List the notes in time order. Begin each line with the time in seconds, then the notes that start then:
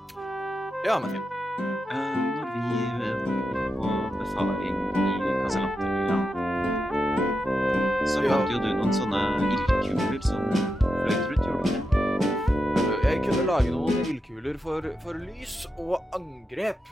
0.17 G4
0.72 C5
1.02 G3 C4 E4 B4
1.30 B4
1.58 G3 C4 E4 C5
1.86 A4
2.14 A3 C4 F4
2.43 F4
2.70 A3 C4 F4
2.99 C2 C5
3.25 G3 C4 D4 B4
3.54 C5
3.83 G3 C4 D4 A4
4.09 G1 B4
4.39 G3 B3 D4
4.92 G3 B3 D4 B4
5.19 C2 C5
5.50 G3 C4 E4 A4
5.77 G2 G4
6.08 G3 C4 E4
6.34 F2 F4
6.64 A3 C4 F4
6.90 D2 A4
7.17 A3 C4 F4 B4
7.46 C2 C5
7.73 G3 C4 D4
8.00 D2
8.28 G3 C4 D4 A4
8.54 G1 G4
8.83 G3 B3 D4 A4
9.10 D2 B4
9.38 G3 B3 D4 B4
9.68 G1 C5, kick
9.83 snare
9.95 G3 C4 E4 A4, snare
10.24 G1 G4, kick
10.51 G3 C4 E4, snare
10.80 F1 C5, kick
11.08 A3 C4 F4, snare
11.37 F1 B4, kick
11.64 A3 C4 F4, snare
11.91 G1 D5, kick
12.19 B3 D4 G4 A4, snare
12.47 D2 B4, kick
12.76 B3 D4 G4, snare
13.03 C2, kick
13.31 C4 E4 G4, snare
13.59 E2, kick, snare
13.87 B3 E4 G#4, snare
14.03 snare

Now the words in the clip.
Ja, Martin. Uh, når vi gikk på befaring i Casalantervillaen, så Ja. lagde jo du noen sånne ildkuler som fløyt rundt, gjorde du ikke det? Uh, jeg kunne lage noen ildkuler for, for lys og angrep.